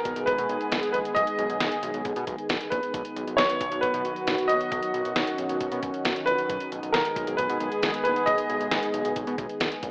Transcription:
0.00 9.90 D#3 medium
0.00 2.90 G#3 medium
0.00 2.90 B3 medium
0.00 2.90 G#4 medium
0.00 0.28 A#4 medium
0.05 0.14 B1 medium
0.05 kick medium
0.05 closed hi-hat medium
0.16 0.25 B1 medium
0.16 closed hi-hat medium
0.26 0.36 B1 loud
0.26 0.89 B4 medium
0.26 kick medium
0.26 closed hi-hat medium
0.38 0.47 B2 medium
0.38 closed hi-hat medium
0.49 0.58 B1 medium
0.49 closed hi-hat medium
0.61 closed hi-hat soft
0.72 0.81 B1 loud
0.72 snare medium
0.72 closed hi-hat medium
0.83 closed hi-hat medium
0.92 1.03 A#1 medium
0.92 0.98 B4 medium
0.92 closed hi-hat medium
1.05 closed hi-hat medium
1.15 1.25 B1 loud
1.15 2.00 D#5 loud
1.15 kick loud
1.15 closed hi-hat medium
1.27 closed hi-hat medium
1.39 1.47 B1 loud
1.39 closed hi-hat medium
1.50 1.58 B1 medium
1.50 closed hi-hat soft
1.60 1.69 B1 loud
1.60 snare loud
1.60 closed hi-hat medium
1.72 closed hi-hat medium
1.83 1.92 B1 loud
1.83 closed hi-hat medium
1.94 2.03 B1 medium
1.94 closed hi-hat medium
2.05 2.14 B1 loud
2.05 kick medium
2.05 closed hi-hat medium
2.16 2.25 B2 medium
2.16 closed hi-hat medium
2.27 2.36 B1 loud
2.27 kick medium
2.27 closed hi-hat medium
2.38 closed hi-hat soft
2.49 2.58 B1 loud
2.49 snare loud
2.49 closed hi-hat medium
2.61 closed hi-hat medium
2.70 2.80 A#1 medium
2.70 3.40 B4 medium
2.70 kick medium
2.70 closed hi-hat medium
2.83 closed hi-hat soft
2.94 3.03 B1 loud
2.94 6.46 F#3 medium
2.94 4.70 B3 medium
2.94 6.46 F#4 medium
2.94 kick loud
2.94 closed hi-hat medium
3.05 closed hi-hat medium
3.16 3.25 B1 loud
3.16 closed hi-hat medium
3.27 3.36 B1 medium
3.27 closed hi-hat medium
3.37 3.47 B1 medium
3.37 3.83 C#5 medium
3.37 snare loud
3.37 closed hi-hat medium
3.50 closed hi-hat medium
3.61 3.69 B1 loud
3.61 kick medium
3.61 closed hi-hat medium
3.72 3.80 B1 medium
3.72 closed hi-hat medium
3.81 3.92 B1 loud
3.81 4.51 B4 medium
3.81 kick medium
3.81 closed hi-hat medium
3.94 4.03 B2 loud
3.94 closed hi-hat medium
4.05 4.14 B1 medium
4.05 closed hi-hat medium
4.16 closed hi-hat soft
4.27 4.36 B1 loud
4.27 snare medium
4.27 closed hi-hat medium
4.38 closed hi-hat medium
4.48 4.58 A#1 medium
4.48 5.78 D#5 medium
4.48 closed hi-hat medium
4.61 closed hi-hat soft
4.72 4.80 B1 loud
4.72 6.48 C#4 medium
4.72 kick loud
4.72 closed hi-hat medium
4.83 closed hi-hat medium
4.94 5.03 B1 loud
4.94 closed hi-hat medium
5.05 5.14 B1 medium
5.05 closed hi-hat medium
5.16 5.25 B1 loud
5.16 snare loud
5.16 closed hi-hat medium
5.27 closed hi-hat medium
5.38 5.47 B1 medium
5.38 closed hi-hat medium
5.49 5.58 B1 loud
5.49 closed hi-hat medium
5.61 5.69 B1 loud
5.61 kick medium
5.61 closed hi-hat medium
5.72 5.80 B2 loud
5.72 closed hi-hat medium
5.83 5.92 B1 loud
5.83 kick medium
5.83 closed hi-hat medium
5.94 closed hi-hat soft
6.05 6.14 B1 loud
6.05 snare loud
6.05 closed hi-hat medium
6.16 closed hi-hat medium
6.26 6.36 A#1 medium
6.26 6.68 B4 loud
6.26 closed hi-hat medium
6.38 closed hi-hat soft
6.49 6.58 B1 loud
6.49 9.90 G#3 medium
6.49 9.90 B3 medium
6.49 9.90 G#4 medium
6.49 kick loud
6.49 closed hi-hat medium
6.60 closed hi-hat medium
6.72 6.80 B1 loud
6.72 closed hi-hat medium
6.83 6.92 B1 medium
6.83 closed hi-hat soft
6.92 7.03 B1 loud
6.92 7.35 A#4 medium
6.92 snare loud
6.92 closed hi-hat medium
7.05 closed hi-hat medium
7.16 7.25 B1 medium
7.16 kick medium
7.16 closed hi-hat medium
7.27 7.36 B1 medium
7.27 closed hi-hat medium
7.37 7.47 B1 loud
7.37 8.02 B4 medium
7.37 kick medium
7.37 closed hi-hat medium
7.50 7.58 B2 medium
7.50 closed hi-hat medium
7.60 7.69 B1 loud
7.60 closed hi-hat medium
7.72 closed hi-hat soft
7.83 7.92 B1 loud
7.83 snare loud
7.83 closed hi-hat medium
7.94 closed hi-hat medium
8.04 8.14 A#1 loud
8.04 8.27 B4 medium
8.04 closed hi-hat medium
8.16 closed hi-hat soft
8.26 8.36 B1 loud
8.26 9.12 D#5 loud
8.26 kick loud
8.26 closed hi-hat medium
8.38 closed hi-hat medium
8.50 8.58 B1 loud
8.50 closed hi-hat medium
8.61 8.69 B1 loud
8.61 closed hi-hat medium
8.71 8.80 B1 medium
8.71 snare loud
8.71 closed hi-hat medium
8.83 closed hi-hat medium
8.94 9.03 B1 loud
8.94 closed hi-hat medium
9.05 9.14 B1 medium
9.05 closed hi-hat medium
9.16 9.25 B1 loud
9.16 kick medium
9.16 closed hi-hat medium
9.27 9.36 B2 loud
9.27 closed hi-hat medium
9.38 9.47 B1 loud
9.38 kick medium
9.38 closed hi-hat medium
9.49 closed hi-hat soft
9.60 9.69 B1 loud
9.60 snare loud
9.60 closed hi-hat medium
9.72 closed hi-hat medium
9.83 9.90 A#1 medium
9.83 kick medium
9.83 closed hi-hat medium

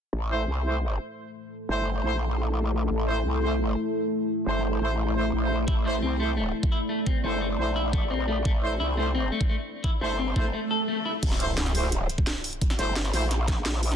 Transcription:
0.13 0.46 A1 medium
0.13 11.19 A3 medium
0.13 11.19 E4 medium
0.13 5.66 A4 medium
0.30 0.40 A3 medium
0.30 0.40 E4 medium
0.30 0.40 C5 loud
0.48 0.98 C2 loud
0.65 0.74 A3 medium
0.65 0.74 E4 medium
0.65 0.74 C5 medium
1.69 2.02 G1 loud
1.69 1.84 A3 medium
1.69 1.84 E4 medium
1.69 1.84 C5 loud
2.04 2.89 A#1 medium
2.04 2.13 A3 medium
2.04 2.13 E4 medium
2.04 2.13 C5 loud
2.90 3.24 A1 loud
3.08 3.17 A3 medium
3.08 3.17 E4 medium
3.08 3.17 C5 loud
3.25 3.76 C2 loud
3.42 3.52 A3 medium
3.42 3.52 E4 medium
3.42 3.52 C5 medium
4.46 4.80 G1 loud
4.46 4.61 A3 medium
4.46 4.61 E4 medium
4.46 4.61 C5 medium
4.81 5.32 A1 medium
4.81 4.91 A3 medium
4.81 4.91 E4 medium
4.81 4.91 C5 loud
5.16 5.25 A3 medium
5.16 5.25 E4 medium
5.16 5.25 C5 loud
5.33 5.66 A#1 medium
5.42 5.57 A3 medium
5.42 5.57 E4 medium
5.42 5.57 C5 medium
5.68 6.01 A1 medium
5.68 5.74 E4 loud
5.68 11.20 D5 medium
5.68 kick loud
5.85 5.95 A3 medium
5.85 5.95 E4 medium
5.85 5.95 C5 loud
6.02 6.53 C2 loud
6.02 6.12 C4 medium
6.20 6.29 A3 medium
6.20 6.30 A3 medium
6.20 6.29 E4 medium
6.20 6.29 C5 medium
6.37 6.43 A3 medium
6.63 kick loud
6.72 6.78 E4 medium
6.89 6.99 A3 medium
7.06 7.16 C4 medium
7.06 kick loud
7.24 7.57 G1 loud
7.24 7.34 A3 medium
7.24 7.39 A3 medium
7.24 7.39 E4 medium
7.24 7.39 C5 loud
7.41 7.47 A3 medium
7.59 8.44 A#1 medium
7.59 7.68 A3 medium
7.59 7.68 E4 medium
7.59 7.68 C5 loud
7.76 7.82 E4 loud
7.93 8.03 A3 medium
7.93 kick medium
8.11 8.20 C4 medium
8.28 8.38 A3 medium
8.45 8.79 A1 loud
8.45 8.51 A3 medium
8.45 kick loud
8.63 8.72 A3 loud
8.63 8.72 E4 medium
8.63 8.72 C5 loud
8.80 9.31 C2 loud
8.80 8.86 E4 loud
8.97 9.07 A3 medium
8.97 9.07 E4 medium
8.97 9.07 C5 medium
9.15 9.24 C4 medium
9.32 9.42 A3 medium
9.41 kick loud
9.49 9.55 A3 medium
9.84 9.90 E4 loud
9.84 kick loud
10.01 10.35 G1 loud
10.01 10.11 A3 medium
10.01 10.16 A3 medium
10.01 10.16 E4 medium
10.01 10.16 C5 loud
10.19 10.28 C4 medium
10.36 10.53 A#1 medium
10.36 10.45 A3 medium
10.36 10.46 A3 medium
10.36 10.45 E4 medium
10.36 10.45 C5 loud
10.36 kick medium
10.53 10.59 A3 medium
10.53 swell medium
10.71 10.80 A4 medium
10.88 10.98 A3 medium
11.05 11.11 E4 medium
11.23 11.56 A1 loud
11.23 kick loud
11.23 closed hi-hat medium
11.23 crash loud
11.23 impact medium
11.31 snare medium
11.40 11.49 A3 medium
11.40 11.49 E4 medium
11.40 11.49 C5 loud
11.40 closed hi-hat medium
11.57 12.08 C2 loud
11.57 snare loud
11.57 closed hi-hat loud
11.57 closed hi-hat medium
11.66 snare soft
11.66 closed hi-hat soft
11.75 11.84 A3 medium
11.75 11.84 E4 medium
11.75 11.84 C5 medium
11.75 closed hi-hat medium
11.75 open hi-hat medium
11.83 snare medium
11.92 closed hi-hat loud
11.92 closed hi-hat medium
12.09 closed hi-hat medium
12.18 kick loud
12.27 snare loud
12.27 closed hi-hat medium
12.44 closed hi-hat medium
12.44 open hi-hat medium
12.53 closed hi-hat soft
12.61 kick loud
12.61 closed hi-hat medium
12.70 snare medium
12.79 13.12 G1 loud
12.79 12.94 A3 loud
12.79 12.94 E4 medium
12.79 12.94 C5 loud
12.79 snare soft
12.79 closed hi-hat medium
12.96 snare loud
12.96 closed hi-hat medium
13.05 snare soft
13.13 13.95 A#1 loud
13.13 13.23 A3 loud
13.13 13.23 E4 medium
13.13 13.23 C5 loud
13.13 snare medium
13.13 closed hi-hat medium
13.13 open hi-hat medium
13.22 snare soft
13.31 snare soft
13.31 closed hi-hat medium
13.31 closed hi-hat loud
13.48 kick loud
13.48 snare soft
13.48 closed hi-hat medium
13.65 snare loud
13.65 closed hi-hat medium
13.83 closed hi-hat medium
13.83 open hi-hat medium
13.92 snare soft
13.92 closed hi-hat soft

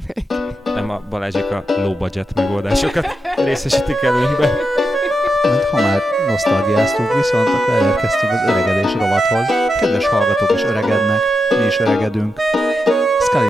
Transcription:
0.30 0.48 B3 medium
0.30 0.49 D4 soft
0.30 0.49 F#4 soft
0.30 0.49 B4 soft
0.66 0.83 B3 soft
0.66 0.84 D4 soft
0.66 0.84 F#4 soft
0.66 0.84 B4 soft
1.35 1.52 D4 medium
1.35 1.52 E4 soft
1.35 1.52 G4 soft
1.35 1.52 B4 medium
1.68 1.86 D4 medium
1.68 1.86 E4 soft
1.68 1.86 G4 soft
1.68 1.86 B4 medium
2.37 2.54 C#4 medium
2.37 2.54 E4 soft
2.37 2.54 G4 soft
2.37 2.54 C#5 medium
2.71 2.88 C#4 medium
2.71 2.88 E4 soft
2.71 2.88 G4 medium
2.71 2.88 C#5 medium
3.37 3.55 C#4 soft
3.37 3.56 F#4 medium
3.37 3.56 B4 soft
3.37 3.55 C#5 medium
3.72 3.90 C#4 medium
3.72 3.90 F#4 soft
3.72 3.90 B4 soft
3.72 3.90 C#5 medium
3.90 4.08 C#5 medium
4.05 4.24 B4 medium
4.23 4.40 D5 medium
4.42 4.59 D4 soft
4.42 4.59 F#4 soft
4.42 4.60 B4 soft
4.42 4.60 C#5 medium
4.42 4.60 D5 medium
4.59 4.76 B4 medium
4.76 4.94 D4 medium
4.76 4.94 F#4 soft
4.76 4.94 B4 soft
4.76 4.94 D5 medium
4.94 5.10 C#5 medium
5.10 5.79 D5 medium
5.44 5.60 D4 medium
5.44 5.60 E4 soft
5.44 5.60 G4 soft
5.44 5.61 B4 medium
5.77 5.94 D4 medium
5.77 5.95 E4 soft
5.77 5.95 G4 soft
5.77 5.95 B4 medium
5.77 5.94 E5 medium
5.94 6.11 D5 medium
6.12 6.28 C#5 medium
6.28 6.44 E5 medium
6.43 6.62 C#4 soft
6.43 6.62 E4 soft
6.43 6.62 G4 soft
6.43 6.62 C#5 medium
6.43 6.61 D5 medium
6.62 6.77 C#5 medium
6.76 6.94 C#4 medium
6.76 6.94 E4 soft
6.76 6.94 G4 medium
6.76 6.95 C#5 medium
6.76 6.95 E5 medium
6.94 7.11 A4 medium
7.10 7.81 B4 medium
7.46 7.63 B3 soft
7.46 7.63 C#4 soft
7.46 7.63 F#4 soft
7.46 7.63 B4 medium
7.77 7.97 B3 soft
7.77 7.97 C#4 soft
7.77 7.97 F#4 soft
7.77 7.97 B4 soft
7.77 7.96 C#5 medium
7.97 8.14 E5 medium
8.12 8.31 D#5 loud
8.30 8.48 F#5 medium
8.47 8.65 B3 medium
8.47 8.65 D#4 soft
8.47 8.65 F#4 soft
8.47 8.65 A4 medium
8.47 8.65 E5 medium
8.66 8.81 D#5 medium
8.83 9.00 B3 medium
8.83 9.00 D#4 soft
8.83 9.00 F#4 soft
8.83 9.00 A4 medium
9.00 9.16 F#5 medium
9.17 9.34 E5 loud
9.35 9.51 G5 medium
9.48 9.66 B3 soft
9.48 9.66 E4 medium
9.48 9.66 G4 soft
9.48 9.66 B4 medium
9.48 9.68 F#5 loud
9.69 9.83 E5 medium
9.83 10.00 B3 medium
9.83 10.00 E4 medium
9.83 10.01 G4 medium
9.83 10.00 B4 medium
10.03 10.19 D5 medium
10.20 10.36 C#5 medium
10.36 10.52 D5 medium
10.49 10.66 A#3 medium
10.49 10.67 C#4 soft
10.49 10.67 F#4 soft
10.49 10.67 A#4 medium
10.54 10.76 C#5 medium
10.77 10.79 B4 medium
10.77 10.81 C#5 soft
10.82 11.00 A#3 soft
10.82 11.00 C#4 soft
10.82 11.00 F#4 soft
10.82 11.00 A#4 medium
10.82 10.85 B4 medium
10.90 11.84 C#5 medium
11.51 11.68 B3 medium
11.51 11.68 D4 medium
11.51 11.68 F#4 medium
11.51 11.68 B4 medium
11.86 12.03 C#4 medium
11.86 12.03 D#4 medium
11.86 12.03 G4 medium
11.86 12.02 A#4 medium
12.38 12.54 D#5 medium
12.54 12.70 B3 soft
12.54 12.70 D#4 medium
12.54 12.70 G#4 medium
12.54 12.70 A#4 medium
12.54 12.89 D#5 medium
12.86 13.03 B3 medium
12.86 13.04 D#4 soft
12.86 13.03 G#4 medium
12.86 13.03 A#4 medium
12.86 13.22 C#5 medium
13.21 13.48 B4 medium

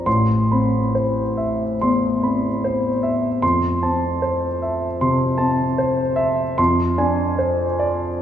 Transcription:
0.06 1.75 A1 soft
0.06 0.77 C6 medium
0.52 1.21 C4 soft
0.52 1.20 B5 soft
0.95 1.63 C5 soft
1.37 2.05 E5 soft
1.81 2.48 E2 soft
1.81 2.48 C6 soft
2.23 2.88 C4 soft
2.23 2.88 B5 soft
2.64 3.27 C5 soft
3.03 3.42 E5 soft
3.42 4.97 F2 soft
3.42 4.06 C6 medium
3.83 4.46 C4 soft
3.83 4.46 A5 soft
4.22 4.85 C5 soft
4.62 5.25 E5 soft
5.01 5.63 C3 soft
5.01 5.63 C6 soft
5.38 6.01 C4 soft
5.38 6.01 A5 soft
5.78 6.42 C5 soft
6.16 6.58 E5 medium
6.58 8.22 F2 medium
6.58 7.24 C6 medium
6.98 7.65 D4 soft
6.98 7.65 G#5 soft
7.39 8.07 C5 soft
7.79 8.22 D5 soft

